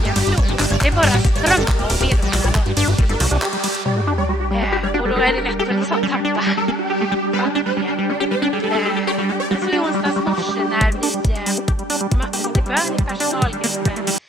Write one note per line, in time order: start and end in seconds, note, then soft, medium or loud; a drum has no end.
0.00 3.84 G3 medium
0.00 0.29 G4 loud
0.05 0.11 G1 medium
0.05 0.09 A3 medium
0.05 closed hi-hat soft
0.16 0.22 G1 loud
0.16 0.18 G3 loud
0.16 open hi-hat medium
0.16 ride medium
0.27 0.33 G1 medium
0.27 closed hi-hat soft
0.38 0.50 G3 medium
0.38 0.45 C4 medium
0.38 0.43 D5 loud
0.38 kick loud
0.38 closed hi-hat medium
0.48 0.55 G1 medium
0.48 0.53 A3 loud
0.48 0.55 C4 medium
0.48 0.54 G4 medium
0.48 closed hi-hat soft
0.59 0.66 G1 loud
0.59 0.66 D4 loud
0.59 0.65 G4 medium
0.59 clap medium
0.59 open hi-hat loud
0.59 ride medium
0.70 0.77 G1 loud
0.70 0.76 G3 medium
0.70 0.76 D5 medium
0.70 closed hi-hat soft
0.81 0.85 G3 medium
0.81 0.87 G4 medium
0.81 kick loud
0.81 clap loud
0.81 closed hi-hat medium
0.92 0.98 G1 medium
0.92 0.98 G4 medium
0.92 closed hi-hat soft
1.03 1.09 G1 loud
1.03 1.15 G3 medium
1.03 open hi-hat medium
1.03 ride medium
1.14 1.20 A1 medium
1.14 1.19 G4 medium
1.14 1.16 G4 medium
1.14 closed hi-hat soft
1.25 1.44 G3 medium
1.25 1.30 G4 medium
1.25 1.29 G4 loud
1.25 kick loud
1.25 closed hi-hat medium
1.35 1.42 G1 medium
1.35 1.40 G3 medium
1.35 1.41 D5 medium
1.35 closed hi-hat soft
1.46 1.53 G1 loud
1.46 1.53 D4 loud
1.46 1.52 G4 medium
1.46 open hi-hat loud
1.46 ride medium
1.57 1.64 G1 medium
1.57 1.63 G3 medium
1.57 2.03 A#4 loud
1.57 closed hi-hat soft
1.68 1.72 G3 medium
1.68 kick loud
1.68 clap loud
1.68 closed hi-hat medium
1.79 1.85 D1 medium
1.79 1.81 A3 medium
1.79 closed hi-hat soft
1.90 1.96 D1 loud
1.90 1.92 G4 medium
1.90 open hi-hat medium
1.90 ride medium
2.01 2.07 D1 loud
2.01 2.03 G4 medium
2.01 closed hi-hat soft
2.12 2.16 G4 loud
2.12 2.17 D5 loud
2.12 kick loud
2.12 closed hi-hat medium
2.22 2.29 A#1 medium
2.22 2.42 G3 loud
2.22 2.35 G3 medium
2.22 2.28 G4 medium
2.22 closed hi-hat soft
2.33 2.40 A#1 loud
2.33 2.36 A3 loud
2.33 2.39 G4 medium
2.33 clap medium
2.33 open hi-hat loud
2.33 ride medium
2.44 2.51 A#1 medium
2.44 2.50 D5 loud
2.44 closed hi-hat soft
2.55 2.59 G3 loud
2.55 2.61 G4 medium
2.55 kick loud
2.55 clap loud
2.55 closed hi-hat medium
2.66 2.72 G1 medium
2.66 2.72 G3 medium
2.66 2.72 G4 medium
2.66 closed hi-hat soft
2.77 2.83 G1 loud
2.77 2.89 D4 loud
2.77 open hi-hat medium
2.77 ride medium
2.88 2.94 G1 medium
2.88 2.90 G4 medium
2.88 2.93 G4 medium
2.88 closed hi-hat soft
2.98 3.05 G3 medium
2.98 3.04 G4 medium
2.98 kick loud
2.98 closed hi-hat medium
3.09 3.16 G1 medium
3.09 3.13 G3 medium
3.09 3.15 A#4 medium
3.09 closed hi-hat soft
3.20 3.27 C2 loud
3.20 3.24 F3 medium
3.20 3.27 G3 medium
3.20 3.26 G4 medium
3.20 open hi-hat loud
3.20 ride medium
3.31 3.38 C2 medium
3.31 3.38 G3 medium
3.31 3.37 D4 medium
3.31 3.77 G4 loud
3.31 closed hi-hat soft
3.42 3.48 G4 loud
3.42 clap loud
3.42 closed hi-hat medium
3.53 3.57 G3 medium
3.53 closed hi-hat soft
3.64 3.68 G3 medium
3.64 open hi-hat medium
3.64 ride medium
3.75 closed hi-hat soft
3.85 10.80 G3 medium
3.85 3.98 G3 medium
3.85 14.18 D4 medium
3.85 3.91 D5 medium
3.85 sub drop medium
3.96 4.00 A3 loud
3.96 4.02 G4 medium
3.96 14.18 G4 medium
4.07 4.13 D4 loud
4.07 4.13 G4 medium
4.18 4.24 G3 medium
4.18 4.24 D5 medium
4.24 14.18 G5 medium
4.29 4.33 G3 medium
4.29 4.35 G4 medium
4.40 4.46 G4 medium
4.51 4.63 G3 medium
4.62 4.64 G4 medium
4.62 4.67 G4 medium
4.72 4.77 G4 loud
4.72 4.78 G4 medium
4.83 4.87 G3 medium
4.83 4.89 D5 medium
4.94 5.00 D4 loud
4.94 5.00 G4 medium
5.05 5.11 G3 medium
5.05 5.51 A#4 loud
5.16 5.20 G3 medium
5.27 5.29 A3 medium
5.38 5.40 G4 medium
5.48 5.51 G4 medium
5.59 5.63 G4 loud
5.59 5.65 A#4 loud
5.70 5.83 G3 medium
5.70 5.76 D4 medium
5.81 5.84 A3 loud
5.81 5.87 D4 medium
5.92 5.98 A#4 medium
6.03 6.07 G3 loud
6.03 6.09 D4 medium
6.14 6.20 G3 medium
6.14 6.19 D4 medium
6.25 6.37 D4 loud
6.35 6.41 D4 medium
6.35 6.38 G4 medium
6.46 6.53 G3 medium
6.46 6.52 D4 medium
6.57 6.61 G3 medium
6.57 6.63 A#4 medium
6.68 6.71 A#3 loud
6.68 6.74 D4 medium
6.79 7.25 G4 loud
6.90 6.92 G4 medium
7.01 7.05 A3 medium
7.12 7.14 G3 loud
7.33 7.46 G3 medium
7.33 7.39 C5 loud
7.44 7.48 A3 loud
7.44 7.50 D4 medium
7.55 7.61 D4 medium
7.55 7.61 D4 loud
7.66 7.72 G3 medium
7.66 7.72 C5 medium
7.77 7.81 G3 medium
7.77 7.82 D4 medium
7.88 7.93 D4 medium
7.99 8.11 G3 medium
8.09 8.15 D4 medium
8.09 8.12 G4 medium
8.20 8.26 D4 medium
8.20 8.24 G4 loud
8.31 8.35 G3 medium
8.31 8.37 C5 medium
8.42 8.48 D4 medium
8.42 8.48 D4 loud
8.53 8.59 G3 medium
8.53 8.98 A4 loud
8.64 8.68 G3 medium
8.75 8.77 A3 medium
8.85 8.88 G4 medium
8.96 8.99 G4 medium
9.07 9.11 G4 loud
9.07 9.13 D5 loud
9.18 9.30 G3 medium
9.18 9.24 G4 medium
9.29 9.31 A3 loud
9.29 9.35 G4 medium
9.40 9.46 D5 loud
9.51 9.55 G3 loud
9.51 9.56 G4 medium
9.62 9.68 G3 medium
9.62 9.67 G4 medium
9.72 9.85 D4 loud
9.83 9.86 G4 medium
9.83 9.89 G4 medium
9.94 10.00 G3 medium
9.94 10.00 G4 medium
10.05 10.09 G3 medium
10.05 10.11 G4 medium
10.16 10.20 G3 medium
10.16 10.22 G4 medium
10.27 10.33 G3 loud
10.27 10.72 G4 loud
10.38 10.42 F3 medium
10.48 10.51 G3 medium
10.59 10.66 G4 medium
10.81 10.93 G3 medium
10.81 14.18 G3 medium
10.81 10.88 C4 medium
10.81 kick loud
10.81 closed hi-hat medium
10.81 riser medium
10.92 10.96 A3 loud
10.92 10.99 C4 medium
10.92 closed hi-hat soft
11.03 11.09 D4 loud
11.03 open hi-hat loud
11.14 11.20 G3 medium
11.14 closed hi-hat soft
11.25 11.29 G3 medium
11.25 kick loud
11.25 closed hi-hat medium
11.35 closed hi-hat soft
11.46 11.59 G3 medium
11.46 open hi-hat medium
11.57 11.60 G4 medium
11.57 closed hi-hat soft
11.68 11.72 G4 loud
11.68 kick loud
11.68 closed hi-hat medium
11.79 11.83 G3 medium
11.79 closed hi-hat soft
11.90 11.96 D4 loud
11.90 open hi-hat loud
12.01 12.07 G3 medium
12.12 12.16 G3 medium
12.12 kick loud
12.12 closed hi-hat medium
12.22 12.25 A3 medium
12.22 closed hi-hat soft
12.33 12.40 A#3 medium
12.33 12.36 G4 medium
12.33 open hi-hat medium
12.44 12.51 A#3 medium
12.44 12.47 G4 medium
12.44 closed hi-hat soft
12.55 13.16 C4 medium
12.55 12.59 G4 loud
12.55 kick loud
12.55 closed hi-hat medium
12.66 12.78 G3 medium
12.66 closed hi-hat soft
12.77 12.79 A3 loud
12.77 open hi-hat loud
12.88 closed hi-hat soft
12.98 13.03 G3 loud
12.98 kick loud
12.98 closed hi-hat medium
13.09 13.16 G3 medium
13.09 closed hi-hat soft
13.20 13.33 D4 loud
13.20 open hi-hat medium
13.31 13.34 G4 medium
13.31 closed hi-hat soft
13.42 13.48 G3 medium
13.42 kick loud
13.42 closed hi-hat medium
13.53 13.57 G3 medium
13.53 closed hi-hat soft
13.64 13.66 A#3 loud
13.64 open hi-hat loud
13.75 closed hi-hat soft
13.85 13.88 G4 medium
13.85 kick loud
13.85 closed hi-hat medium
13.96 14.00 A3 medium
13.96 closed hi-hat soft
14.07 14.10 G3 loud
14.07 open hi-hat medium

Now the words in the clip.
i en flod. Det bara strömma och virvla runt omkring mig. Eh, och då är det lätt att liksom tappa fattningen. Eh, men så i onsdags morse när vi eh, möttes till bön i personalgruppen